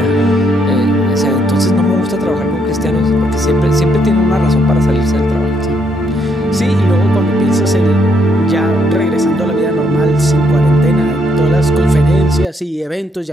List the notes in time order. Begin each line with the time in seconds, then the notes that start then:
Already playing: G2 G3 A#3 D4 A4
1.83 D2 D3 A3 F4 A4
5.39 G2 G3 A#3 D4 A4
7.17 E4
8.95 D2 D3 A3 F4